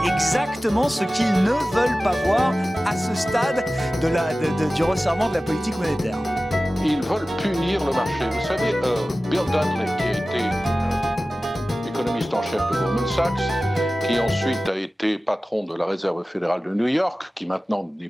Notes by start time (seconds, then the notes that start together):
Already playing: A1 E3
0.04 G3 C#4 E4 G4 A4 C#5 F#5 G5, pandeiro
0.17 C#2 A4 C#5 G5, pandeiro
0.31 D2 D3 C#4 F#4 A4 C#5 D5, pandeiro
0.45 A4 C#5 D5 A5, pandeiro
0.56 muted cavaquinho stroke, pandeiro
0.68 D2 C#4 F#4 A4 C#5 D5, pandeiro
0.83 D2 A2, pandeiro
0.96 C#4 F#4 A4 C#5 D5 F#5, pandeiro
1.07 F#4 A4 C#5 D5 F#5, pandeiro
1.20 A1 A4 C#5 D5, pandeiro
1.34 A1 D3 C#4 F#4 A4 C#5 D5, pandeiro
1.47 A4 C#5 D5 B5, pandeiro
1.59 muted cavaquinho stroke, pandeiro
1.71 D2 C#4 F#4 A4 C#5 D5 A5, pandeiro
1.86 D2 A2, pandeiro
1.99 C#4 F#4 A4 C#5 D5 G5, pandeiro
2.10 F#4 A4 C#5 D5, pandeiro
2.23 E2 C4 E4 A4 C#5 D5, pandeiro
2.37 F#2 F#3 F#4 A4 C5 E5, pandeiro
2.50 A4 C5 E5 G5, pandeiro
2.62 muted cavaquinho stroke, pandeiro
2.74 F#2 C4 E4 A4 C5 E5 F#5, pandeiro
2.90 F#2 F#3, pandeiro
3.02 C4 E4 A4 C5 E5, pandeiro
3.14 F#4 A4 C5 E5, pandeiro
3.26 E2 A4 C5 E5, pandeiro
3.41 D2 D3 C4 D4 F#4 A4 B4 C5 F#5, pandeiro
3.54 A4 C5 F#5, pandeiro
3.66 C2, muted cavaquinho stroke, pandeiro
3.78 C4 F#4 A4 B4 C5 F#5, pandeiro
3.92 B1 A2, pandeiro
4.06 C4 F#4 A4 B4 C5 F#5, pandeiro
4.17 A1 D4 A4 C5 F#5, pandeiro
4.30 B3 F#4 A4 C5 F#5, pandeiro
4.44 G1 G3 D4 G4 B4 F#5, pandeiro
4.58 pandeiro
4.69 D4 G4 B4 F#5 G5, pandeiro
4.81 G1 B3 D4 F#4 G4 A4 B4 F#5, pandeiro
4.95 G1 D3 F#5, pandeiro
5.08 G4 B4 F#5, pandeiro
5.20 B3 D4 F#4 G4 A4 B4 F#5, pandeiro
5.32 D2 G4 B4 F#5, pandeiro
5.47 G3 B3 D4 F#4 G4 A4 B4 F#5, pandeiro
5.60 pandeiro
5.72 D4 G4 B4 F#5, pandeiro
5.84 G1 B3 D4 F#4 G4 A4 B4 F#5, pandeiro
5.99 D2 D3, pandeiro
6.12 G4 B4 F#5, pandeiro
6.24 B3 D4 F#4 G4 A4 B4 F#5, pandeiro
6.36 F1 G4 B4 F#5, pandeiro
6.51 F#1 F#3 D4 E4 F#4 A#4 C#5 E5, pandeiro
6.65 pandeiro
6.76 F#4 A#4 C#5 E5, pandeiro
6.88 F#1 D4 E4 F#4 A#4 C#5 E5, pandeiro
7.02 F#1 C#3, pandeiro
7.16 A#4 C#5 E5, pandeiro
7.27 D4 E4 F#4 A#4 C#5 E5, pandeiro
7.40 C#2 A#4 C#5 E5, pandeiro
7.54 F#3 D4 E4 F#4 A#4 C#5 E5, pandeiro
7.68 pandeiro
7.79 F#4 A#4 C#5 E5, pandeiro
7.91 F#1 D4 E4 F#4 A#4 C#5 E5 A5, pandeiro
8.06 C#2 C#3 A#5, pandeiro
8.20 A#4 C#5 E5 F#5, pandeiro
8.31 D4 E4 F#4 A#4 C#5 E5 F5, pandeiro
8.44 C#2 A#4 C#5 D#5 E5, pandeiro
8.57 B1 B2 A3 D4 F#4 A4 B4 D5 E5, pandeiro
8.71 B4, pandeiro
8.84 A3 D4 F#4 A4 B4 D5, pandeiro
8.95 B1 D4 A4 B4 D5, pandeiro
9.09 B1 F#3, pandeiro
9.24 A3 D4 F#4 A4 B4 D5, pandeiro
9.35 D4 A4 B4 D5, pandeiro
9.46 F#2 A3 D4 F#4 A4 B4 D5 G#5, pandeiro
9.61 B2 A3 D4 F#4 A4 B4 D5 A5, pandeiro
9.75 G5, pandeiro
9.86 D4 A4 B4 D5 F#5, pandeiro
9.99 B1 A3 D4 F#4 A4 B4 D5 E5, pandeiro
10.13 F#2 F#3 D5, pandeiro
10.26 A4 B4 D5 E5, pandeiro
10.38 A3 D4 F#4 A4 B4 D5 F#5, pandeiro
10.50 F#1 A4 B4 D5 G5, pandeiro
10.64 F1 F3 D#4 F4 G#4 C5 D#5 G#5, pandeiro
10.80 pandeiro
10.90 F4 G#4 C5 D#5, pandeiro
11.03 F1 D#4 F4 G#4 C5 D#5, pandeiro
11.17 F1 C3, pandeiro
11.30 D#4 G#4 C5 D#5, pandeiro
11.42 F4 G#4 C5 D#5, pandeiro
11.54 G#1 D4 G#4 C5 D#5, pandeiro
11.69 A#1 A#3 G#4 A#4 D5 F5, pandeiro
11.83 pandeiro
11.94 D4 G#4 A#4 C5 D5 F5, pandeiro
12.07 A#1 G#4 A#4 D5 F5, pandeiro
12.21 F2 F3, pandeiro
12.34 D4 G#4 A#4 C5 D5 F5, pandeiro
12.45 G#4 A#4 D5 F5, pandeiro
12.58 F2 A#4 D5 F5 D#6, pandeiro
12.72 C2 C4 E4 G4 B4 C5 G5 E6, pandeiro
12.86 D6, pandeiro
12.97 E4 G4 B4 C5 G5 C#6, pandeiro
13.10 C2 E4 B4 C5 G5 C6, pandeiro
13.25 C2 G3 B5, pandeiro
13.37 E4 G4 B4 C5 G5, pandeiro
13.49 E4 B4 C5 G5 A5, pandeiro
13.61 G2 E4 G4 B4 C5 F#5 G5, pandeiro
13.75 C4 E4 G4 B4 C5 E5 G5, pandeiro
13.89 pandeiro
14.00 E4 G4 B4 C5 G5, pandeiro
14.13 C2 E4 B4 C5 G5, pandeiro
14.28 G2 G3, pandeiro
14.41 E4 G4 B4 C5 G5, pandeiro
14.53 E4 B4 C5 G5, pandeiro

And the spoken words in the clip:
Exactement ce qu'ils ne veulent pas voir à ce stade de la, du resserrement de la politique monétaire. Ils veulent punir le marché. Vous savez, Bill Dudley, qui a été économiste en chef de Goldman Sachs, qui ensuite a été patron de la Réserve fédérale de New York, qui maintenant n'est